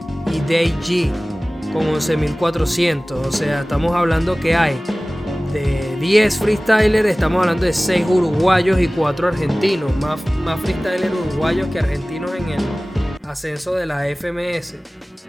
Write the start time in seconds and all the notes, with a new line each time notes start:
Already playing: F#3 G#3 A#3 C#4 F4 F5 A#5 C#6
0.08 F#1, closed hi-hat
0.27 C#2, snare, closed hi-hat
0.46 closed hi-hat
0.65 F#1 D#4, kick, snare, closed hi-hat
0.85 closed hi-hat
1.02 G#2 F#3 A#3 C4 F4 C6, kick, closed hi-hat
1.24 closed hi-hat
1.42 D#2 C4, kick, closed hi-hat
1.62 G#2, closed hi-hat
1.80 D#2, snare, closed hi-hat
1.99 F4, closed hi-hat
2.18 F4, kick, closed hi-hat
2.39 closed hi-hat
2.56 A#1 G#3 C4 C#4 F4 G#4, kick, closed hi-hat
2.77 closed hi-hat
3.15 A#1, closed hi-hat
3.33 G#2, snare, closed hi-hat
3.53 closed hi-hat
3.71 F1 F#3 A3 C#4 D#4 D#5 A5 C#6, kick, closed hi-hat
3.93 closed hi-hat
4.11 F1 D#4, kick, closed hi-hat
4.31 closed hi-hat
4.49 D#2 F4, kick, snare, closed hi-hat
4.70 closed hi-hat
4.88 snare, closed hi-hat
5.08 F1 F4, closed hi-hat
5.25 F#1 G#3 A#3 C#4 F4 F5 A#5 C#6, closed hi-hat
5.47 closed hi-hat
5.64 F#1 F4, kick, closed hi-hat
5.85 F4, closed hi-hat
6.04 F4, closed hi-hat
6.23 F#1 F4, closed hi-hat
6.41 C#2, snare, closed hi-hat
6.61 closed hi-hat
6.80 F#1, kick, snare, closed hi-hat
7.00 closed hi-hat
7.17 G#2 F#3 A#3 C4 F4 A#4 C6, kick, closed hi-hat, high tom
7.39 A#4, closed hi-hat, high tom
7.57 D#2 A#4, kick, closed hi-hat
7.77 G#2 A#4, closed hi-hat, mid tom
7.96 snare, closed hi-hat, mid tom
8.16 closed hi-hat
8.33 G#1, closed hi-hat, mid tom
8.54 closed hi-hat, mid tom
8.71 A#1 G#3 C4 C#4 F4 G#4 A#5 C6, kick, closed hi-hat, crash
8.92 closed hi-hat
9.31 A#1, closed hi-hat
9.49 G#2, snare, closed hi-hat
9.69 closed hi-hat
9.87 F1 F#3 A3 C#4 D#4 D#5 A5 C#6, kick, closed hi-hat
10.08 closed hi-hat
10.26 F1 D#4, kick, closed hi-hat
10.46 closed hi-hat
10.64 D#2 F4, kick, snare, closed hi-hat
10.85 closed hi-hat
11.03 snare, closed hi-hat
11.23 F1 F4, closed hi-hat
11.41 F#1 G#3 A#3 C#4 F4 F5 A#5, closed hi-hat
11.62 closed hi-hat
11.80 F#1, kick, closed hi-hat
12.01 closed hi-hat
12.39 F#1, closed hi-hat
12.58 C#2, snare, closed hi-hat
12.77 closed hi-hat
12.95 F#1 D#4, kick, snare, closed hi-hat